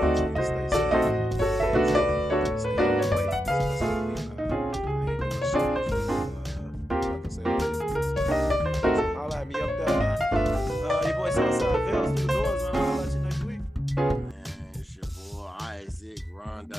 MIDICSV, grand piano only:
0, 0, Header, 1, 2, 480
1, 0, Start_track
1, 0, Tempo, 343249
1, 42, Time_signature, 4, 2, 24, 8
1, 20008, End_track
2, 0, Start_track
2, 0, Title_t, "Grand piano"
2, 0, Program_c, 0, 0
2, 0, Note_on_c, 0, 69, 68
2, 0, Note_on_c, 0, 74, 89
2, 31, Note_on_c, 0, 57, 67
2, 33, Note_on_c, 0, 60, 65
2, 33, Note_on_c, 0, 63, 66
2, 42, Note_on_c, 0, 66, 69
2, 291, Note_off_c, 0, 74, 0
2, 303, Note_off_c, 0, 57, 0
2, 305, Note_off_c, 0, 60, 0
2, 305, Note_off_c, 0, 63, 0
2, 309, Note_off_c, 0, 66, 0
2, 494, Note_on_c, 0, 75, 81
2, 533, Note_on_c, 0, 72, 61
2, 542, Note_on_c, 0, 66, 54
2, 769, Note_off_c, 0, 69, 0
2, 954, Note_off_c, 0, 75, 0
2, 1005, Note_on_c, 0, 74, 99
2, 1024, Note_off_c, 0, 66, 0
2, 1038, Note_on_c, 0, 69, 65
2, 1045, Note_on_c, 0, 66, 67
2, 1275, Note_on_c, 0, 75, 92
2, 1280, Note_off_c, 0, 74, 0
2, 1284, Note_on_c, 0, 57, 72
2, 1286, Note_off_c, 0, 69, 0
2, 1296, Note_on_c, 0, 63, 57
2, 1297, Note_off_c, 0, 72, 0
2, 1298, Note_on_c, 0, 60, 65
2, 1300, Note_off_c, 0, 66, 0
2, 1307, Note_on_c, 0, 69, 72
2, 1318, Note_on_c, 0, 72, 61
2, 1321, Note_on_c, 0, 66, 59
2, 1457, Note_off_c, 0, 57, 0
2, 1463, Note_off_c, 0, 60, 0
2, 1463, Note_off_c, 0, 63, 0
2, 1468, Note_off_c, 0, 69, 0
2, 1733, Note_off_c, 0, 75, 0
2, 1926, Note_off_c, 0, 72, 0
2, 1928, Note_off_c, 0, 66, 0
2, 1947, Note_on_c, 0, 73, 81
2, 1981, Note_on_c, 0, 66, 59
2, 1982, Note_on_c, 0, 69, 62
2, 2233, Note_on_c, 0, 76, 88
2, 2253, Note_off_c, 0, 69, 0
2, 2261, Note_off_c, 0, 73, 0
2, 2269, Note_on_c, 0, 71, 61
2, 2274, Note_on_c, 0, 69, 61
2, 2429, Note_off_c, 0, 66, 0
2, 2439, Note_on_c, 0, 57, 74
2, 2445, Note_on_c, 0, 59, 72
2, 2450, Note_on_c, 0, 66, 88
2, 2451, Note_on_c, 0, 62, 69
2, 2708, Note_off_c, 0, 57, 0
2, 2711, Note_off_c, 0, 59, 0
2, 2713, Note_off_c, 0, 66, 0
2, 2714, Note_off_c, 0, 62, 0
2, 2725, Note_on_c, 0, 74, 101
2, 2731, Note_off_c, 0, 71, 0
2, 2741, Note_off_c, 0, 76, 0
2, 2752, Note_on_c, 0, 71, 62
2, 2756, Note_on_c, 0, 66, 61
2, 3171, Note_off_c, 0, 69, 0
2, 3215, Note_on_c, 0, 73, 79
2, 3221, Note_off_c, 0, 66, 0
2, 3222, Note_on_c, 0, 59, 55
2, 3224, Note_on_c, 0, 57, 61
2, 3227, Note_off_c, 0, 74, 0
2, 3237, Note_on_c, 0, 62, 56
2, 3242, Note_on_c, 0, 66, 68
2, 3247, Note_on_c, 0, 69, 56
2, 3386, Note_off_c, 0, 59, 0
2, 3387, Note_off_c, 0, 57, 0
2, 3393, Note_off_c, 0, 62, 0
2, 3396, Note_off_c, 0, 66, 0
2, 3650, Note_off_c, 0, 71, 0
2, 3698, Note_on_c, 0, 71, 87
2, 3712, Note_off_c, 0, 73, 0
2, 3851, Note_off_c, 0, 69, 0
2, 3885, Note_on_c, 0, 74, 82
2, 3887, Note_off_c, 0, 71, 0
2, 3888, Note_on_c, 0, 58, 73
2, 3894, Note_on_c, 0, 59, 71
2, 3896, Note_on_c, 0, 62, 66
2, 3904, Note_on_c, 0, 66, 90
2, 3919, Note_on_c, 0, 71, 63
2, 4152, Note_off_c, 0, 58, 0
2, 4155, Note_off_c, 0, 59, 0
2, 4156, Note_off_c, 0, 62, 0
2, 4160, Note_off_c, 0, 66, 0
2, 4160, Note_off_c, 0, 74, 0
2, 4180, Note_on_c, 0, 73, 79
2, 4359, Note_on_c, 0, 74, 83
2, 4369, Note_off_c, 0, 73, 0
2, 4584, Note_on_c, 0, 76, 60
2, 4590, Note_off_c, 0, 74, 0
2, 4647, Note_on_c, 0, 78, 78
2, 4659, Note_off_c, 0, 76, 0
2, 4717, Note_off_c, 0, 78, 0
2, 4805, Note_off_c, 0, 71, 0
2, 4861, Note_on_c, 0, 77, 86
2, 4890, Note_on_c, 0, 68, 63
2, 4899, Note_on_c, 0, 71, 63
2, 5319, Note_off_c, 0, 68, 0
2, 5327, Note_on_c, 0, 59, 54
2, 5331, Note_on_c, 0, 57, 63
2, 5332, Note_on_c, 0, 65, 56
2, 5340, Note_on_c, 0, 68, 67
2, 5575, Note_off_c, 0, 77, 0
2, 5776, Note_off_c, 0, 71, 0
2, 5805, Note_off_c, 0, 59, 0
2, 5807, Note_off_c, 0, 57, 0
2, 5808, Note_off_c, 0, 65, 0
2, 5812, Note_off_c, 0, 68, 0
2, 6129, Note_on_c, 0, 63, 71
2, 6293, Note_off_c, 0, 63, 0
2, 6305, Note_on_c, 0, 60, 51
2, 6306, Note_on_c, 0, 65, 54
2, 6313, Note_on_c, 0, 61, 50
2, 6313, Note_on_c, 0, 68, 64
2, 6561, Note_off_c, 0, 60, 0
2, 6562, Note_off_c, 0, 65, 0
2, 6565, Note_off_c, 0, 61, 0
2, 6565, Note_off_c, 0, 68, 0
2, 6608, Note_on_c, 0, 67, 71
2, 6773, Note_off_c, 0, 67, 0
2, 6807, Note_on_c, 0, 68, 71
2, 7074, Note_off_c, 0, 68, 0
2, 7093, Note_on_c, 0, 70, 75
2, 7255, Note_off_c, 0, 70, 0
2, 7289, Note_on_c, 0, 72, 71
2, 7555, Note_off_c, 0, 72, 0
2, 7572, Note_on_c, 0, 73, 92
2, 7735, Note_off_c, 0, 73, 0
2, 7741, Note_on_c, 0, 60, 64
2, 7741, Note_on_c, 0, 62, 60
2, 7744, Note_on_c, 0, 65, 56
2, 7756, Note_on_c, 0, 68, 74
2, 7768, Note_on_c, 0, 74, 78
2, 8000, Note_off_c, 0, 60, 0
2, 8000, Note_off_c, 0, 62, 0
2, 8002, Note_off_c, 0, 65, 0
2, 8007, Note_off_c, 0, 68, 0
2, 8035, Note_off_c, 0, 74, 0
2, 8051, Note_on_c, 0, 72, 79
2, 8214, Note_off_c, 0, 72, 0
2, 8272, Note_on_c, 0, 70, 72
2, 8507, Note_on_c, 0, 60, 60
2, 8512, Note_on_c, 0, 62, 56
2, 8521, Note_on_c, 0, 68, 66
2, 8523, Note_on_c, 0, 65, 59
2, 8527, Note_off_c, 0, 70, 0
2, 8669, Note_off_c, 0, 60, 0
2, 8672, Note_off_c, 0, 62, 0
2, 8677, Note_off_c, 0, 68, 0
2, 8678, Note_off_c, 0, 65, 0
2, 9652, Note_on_c, 0, 58, 62
2, 9654, Note_on_c, 0, 60, 58
2, 9655, Note_on_c, 0, 65, 57
2, 9664, Note_on_c, 0, 67, 70
2, 9916, Note_off_c, 0, 58, 0
2, 9917, Note_off_c, 0, 60, 0
2, 9917, Note_off_c, 0, 65, 0
2, 9922, Note_off_c, 0, 67, 0
2, 10419, Note_on_c, 0, 58, 76
2, 10419, Note_on_c, 0, 60, 62
2, 10428, Note_on_c, 0, 65, 70
2, 10435, Note_on_c, 0, 67, 77
2, 10586, Note_off_c, 0, 58, 0
2, 10586, Note_off_c, 0, 60, 0
2, 10591, Note_off_c, 0, 65, 0
2, 10594, Note_off_c, 0, 67, 0
2, 10649, Note_on_c, 0, 70, 77
2, 10912, Note_on_c, 0, 68, 72
2, 10916, Note_off_c, 0, 70, 0
2, 11086, Note_off_c, 0, 68, 0
2, 11121, Note_on_c, 0, 70, 80
2, 11392, Note_off_c, 0, 70, 0
2, 11414, Note_on_c, 0, 73, 88
2, 11575, Note_on_c, 0, 58, 54
2, 11577, Note_off_c, 0, 73, 0
2, 11582, Note_on_c, 0, 62, 49
2, 11584, Note_on_c, 0, 63, 50
2, 11591, Note_on_c, 0, 67, 60
2, 11626, Note_on_c, 0, 75, 83
2, 11838, Note_off_c, 0, 58, 0
2, 11841, Note_off_c, 0, 62, 0
2, 11842, Note_off_c, 0, 63, 0
2, 11846, Note_off_c, 0, 67, 0
2, 11885, Note_off_c, 0, 75, 0
2, 11891, Note_on_c, 0, 74, 88
2, 12056, Note_off_c, 0, 74, 0
2, 12104, Note_on_c, 0, 72, 72
2, 12346, Note_on_c, 0, 70, 82
2, 12363, Note_on_c, 0, 57, 72
2, 12363, Note_on_c, 0, 60, 74
2, 12363, Note_on_c, 0, 66, 86
2, 12364, Note_off_c, 0, 72, 0
2, 12366, Note_on_c, 0, 63, 69
2, 12518, Note_off_c, 0, 66, 0
2, 12519, Note_off_c, 0, 57, 0
2, 12519, Note_off_c, 0, 60, 0
2, 12520, Note_off_c, 0, 63, 0
2, 12523, Note_off_c, 0, 70, 0
2, 12559, Note_on_c, 0, 69, 86
2, 12727, Note_off_c, 0, 69, 0
2, 13344, Note_on_c, 0, 72, 89
2, 13503, Note_off_c, 0, 72, 0
2, 13536, Note_on_c, 0, 73, 69
2, 13797, Note_on_c, 0, 56, 73
2, 13798, Note_on_c, 0, 61, 60
2, 13800, Note_off_c, 0, 73, 0
2, 13800, Note_on_c, 0, 74, 74
2, 13804, Note_on_c, 0, 60, 62
2, 13811, Note_on_c, 0, 65, 78
2, 13956, Note_off_c, 0, 56, 0
2, 13956, Note_off_c, 0, 61, 0
2, 13960, Note_off_c, 0, 60, 0
2, 13963, Note_off_c, 0, 65, 0
2, 13970, Note_off_c, 0, 74, 0
2, 13991, Note_on_c, 0, 75, 82
2, 14268, Note_off_c, 0, 75, 0
2, 14272, Note_on_c, 0, 77, 88
2, 14430, Note_on_c, 0, 59, 54
2, 14431, Note_on_c, 0, 62, 63
2, 14433, Note_on_c, 0, 57, 63
2, 14446, Note_off_c, 0, 77, 0
2, 14448, Note_on_c, 0, 65, 70
2, 14483, Note_on_c, 0, 76, 91
2, 14706, Note_off_c, 0, 59, 0
2, 14706, Note_off_c, 0, 62, 0
2, 14708, Note_off_c, 0, 57, 0
2, 14715, Note_off_c, 0, 65, 0
2, 14749, Note_on_c, 0, 67, 63
2, 14754, Note_off_c, 0, 76, 0
2, 14925, Note_off_c, 0, 67, 0
2, 14957, Note_on_c, 0, 71, 67
2, 15231, Note_off_c, 0, 71, 0
2, 15241, Note_on_c, 0, 74, 93
2, 15411, Note_off_c, 0, 74, 0
2, 15455, Note_on_c, 0, 75, 85
2, 15720, Note_off_c, 0, 75, 0
2, 15752, Note_on_c, 0, 73, 86
2, 15888, Note_on_c, 0, 58, 76
2, 15892, Note_on_c, 0, 60, 62
2, 15892, Note_on_c, 0, 63, 61
2, 15896, Note_on_c, 0, 66, 75
2, 15907, Note_off_c, 0, 73, 0
2, 15962, Note_on_c, 0, 72, 73
2, 16155, Note_off_c, 0, 58, 0
2, 16157, Note_off_c, 0, 60, 0
2, 16157, Note_off_c, 0, 63, 0
2, 16159, Note_off_c, 0, 66, 0
2, 16214, Note_off_c, 0, 72, 0
2, 16236, Note_on_c, 0, 71, 93
2, 16389, Note_off_c, 0, 71, 0
2, 16418, Note_on_c, 0, 69, 83
2, 16675, Note_on_c, 0, 57, 62
2, 16676, Note_on_c, 0, 61, 63
2, 16678, Note_on_c, 0, 63, 58
2, 16684, Note_on_c, 0, 65, 71
2, 16835, Note_off_c, 0, 57, 0
2, 16835, Note_off_c, 0, 61, 0
2, 16836, Note_off_c, 0, 63, 0
2, 16839, Note_off_c, 0, 65, 0
2, 17117, Note_off_c, 0, 69, 0
2, 17182, Note_on_c, 0, 72, 97
2, 17342, Note_off_c, 0, 72, 0
2, 17390, Note_on_c, 0, 73, 81
2, 17811, Note_on_c, 0, 60, 71
2, 17819, Note_on_c, 0, 61, 71
2, 17825, Note_on_c, 0, 68, 79
2, 17827, Note_on_c, 0, 65, 68
2, 18076, Note_off_c, 0, 60, 0
2, 18080, Note_off_c, 0, 61, 0
2, 18083, Note_off_c, 0, 68, 0
2, 18084, Note_off_c, 0, 65, 0
2, 18743, Note_off_c, 0, 73, 0
2, 19535, Note_on_c, 0, 61, 69
2, 19540, Note_on_c, 0, 59, 71
2, 19542, Note_on_c, 0, 65, 61
2, 19547, Note_on_c, 0, 68, 80
2, 19705, Note_off_c, 0, 61, 0
2, 19707, Note_off_c, 0, 59, 0
2, 19708, Note_off_c, 0, 65, 0
2, 19711, Note_off_c, 0, 68, 0
2, 20008, End_track
0, 0, End_of_file